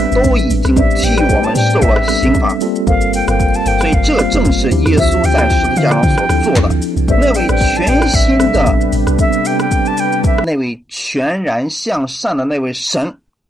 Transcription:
Already playing: G3 B3 A4 E5, impact
0.00 C4 D4 B4
0.12 G1, shaker
0.24 A1, kick, shaker
0.39 shaker
0.50 A1, open hi-hat, shaker
0.65 C2, cross-stick, shaker
0.76 A1 G3 B3 C4 D4 G4 B4 C5 D5 E5, kick, shaker
0.91 shaker
1.03 A1 G5, open hi-hat, shaker
1.17 G4 B4 C5 D5 G5, cross-stick, shaker
1.29 kick, shaker
1.43 A5, shaker
1.55 A2 G4 B4 C5 D5 G5, open hi-hat, shaker
1.70 shaker
1.82 A1 E5, kick, shaker
1.96 cross-stick
2.08 G3 B3 C4 D4 A4, cross-stick, open hi-hat, shaker
2.22 A1, shaker
2.34 kick, shaker
2.49 shaker
2.61 G3 A#3 C4 F4 A4, open hi-hat, shaker
2.75 shaker
2.87 G1 A4 A#4 C5 F5, kick, shaker
3.01 shaker
3.13 G5, open hi-hat, shaker
3.28 G1 A4 A#4 C5 F5 G5, cross-stick, shaker
3.40 kick, shaker
3.54 A5, shaker
3.66 G1 A4 A#4 C5 F5 G5, open hi-hat, shaker
3.81 cross-stick, shaker
3.92 G1 F5, kick, shaker
4.18 G3 A#3 C4 F4 C5, cross-stick, open hi-hat, shaker
4.33 F1, shaker
4.45 G1, kick, shaker
4.60 shaker
4.71 D2 F3 C4 D4 E4 G4, open hi-hat, shaker
4.86 E2, cross-stick, shaker
4.97 D2 F4 G4 C5 E5, kick, shaker
5.11 shaker
5.24 D2 G5, open hi-hat, shaker
5.38 F4 G4 C5 E5, cross-stick, shaker
5.50 kick, shaker
5.64 shaker
5.76 D3 F4 G4 C5 E5 F5, open hi-hat, shaker
5.91 G5, cross-stick, shaker
6.03 D3, kick, shaker
6.18 cross-stick, shaker
6.29 D2 F3 C4 D4 E4 A4, cross-stick, open hi-hat, shaker
6.44 shaker
6.56 E2, kick, clap, shaker
6.70 D2, shaker
6.82 open hi-hat, shaker
6.97 C2, shaker
7.08 A1 C3 G3 B3 C4 D4 G4 A4 B4 C5 D5 E5, kick, shaker
7.22 shaker
7.34 G5, open hi-hat, shaker
7.49 A1 G4 B4 C5 D5 G5, cross-stick, shaker
7.61 kick, shaker
7.75 A5, shaker
7.87 A1 G4 B4 C5 D5 G5, open hi-hat, shaker
8.02 cross-stick, shaker
8.13 A1 E5, kick, shaker
8.40 G3 B3 C4 D4 A4, cross-stick, open hi-hat, shaker
8.54 G1, shaker
8.66 A1, kick, shaker
8.81 shaker
8.92 A1, open hi-hat, shaker
9.07 C2, cross-stick, shaker
9.19 G3 B3 C4 D4 A4 E5, kick, shaker
9.33 shaker
9.45 G5, open hi-hat, shaker
9.59 G5, cross-stick, shaker
9.71 kick, shaker
9.85 A5, shaker
9.97 G5, open hi-hat, shaker
10.12 shaker
10.24 E5, kick, shaker
10.38 cross-stick

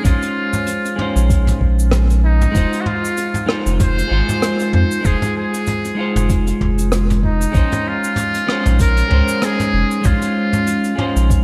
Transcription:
0.02 A#1 G#3 C#4 D#4 F4, kick, closed hi-hat, mid tom, shaker
0.08 C5
0.22 closed hi-hat, shaker
0.53 mid tom, shaker
0.66 closed hi-hat, shaker
0.85 closed hi-hat, shaker
0.96 G#3 C#4 D#4, mid tom
1.01 C5
1.16 A#1, closed hi-hat, shaker
1.30 kick, closed hi-hat, shaker
1.47 closed hi-hat, mid tom, shaker
1.61 A#1, kick
1.79 shaker
1.91 cross-stick, closed hi-hat, mid tom, shaker
2.10 closed hi-hat, shaker
2.25 D#4
2.41 mid tom, shaker
2.51 F1 G#3 D#4, kick, closed hi-hat
2.56 F4 C5, shaker
2.73 closed hi-hat, shaker
2.81 F#4
2.86 F4, mid tom
3.05 shaker
3.17 closed hi-hat, shaker
3.34 closed hi-hat, mid tom, shaker
3.46 G#3 D#4 F4 C5, cross-stick
3.66 F1, closed hi-hat, shaker
3.80 C5, kick, closed hi-hat, mid tom, shaker
3.98 closed hi-hat, shaker
4.08 G#1 G#3 D#4 F4
4.13 C5
4.29 mid tom, shaker
4.42 cross-stick, closed hi-hat, shaker
4.60 closed hi-hat, shaker
4.73 F2 C5, mid tom
4.91 shaker
5.01 G#3 D#4, closed hi-hat, shaker
5.05 F1 F4 G#4 C5, kick
5.22 closed hi-hat, mid tom, shaker
5.37 G#4
5.54 closed hi-hat, shaker
5.66 closed hi-hat, mid tom, shaker
5.85 closed hi-hat, shaker
5.95 G#3 D#4 F4
6.00 C5
6.16 F1, closed hi-hat, mid tom, shaker
6.30 kick, closed hi-hat, shaker
6.47 closed hi-hat, shaker
6.61 F1, kick, mid tom
6.78 closed hi-hat, shaker
6.92 cross-stick, closed hi-hat, shaker
7.10 closed hi-hat, mid tom, shaker
7.23 D#4, kick
7.40 closed hi-hat, shaker
7.52 A#1 G#3 C#4 D#4, kick, closed hi-hat, shaker
7.57 C5
7.72 closed hi-hat, mid tom, shaker
7.88 F4
8.04 shaker
8.16 closed hi-hat, mid tom, shaker
8.34 closed hi-hat, shaker
8.47 G#3 C#4 D#4 C5, cross-stick
8.65 A#1, closed hi-hat, mid tom, shaker
8.79 A#4, kick, closed hi-hat, shaker
8.97 closed hi-hat, shaker
9.08 C#2 G#3 C#4 D#4, mid tom
9.14 C5
9.28 shaker
9.42 G#4, cross-stick, closed hi-hat, shaker
9.60 closed hi-hat, mid tom, shaker
9.73 F1
9.91 shaker
10.01 A#1 G#3 C#4 D#4, kick, closed hi-hat, mid tom, shaker
10.06 F4 C5
10.22 closed hi-hat, shaker
10.53 mid tom, shaker
10.67 closed hi-hat, shaker
10.84 closed hi-hat, shaker
10.95 G#3 C#4 D#4, mid tom
11.01 C5
11.16 A#1, closed hi-hat, shaker
11.30 kick, closed hi-hat, shaker

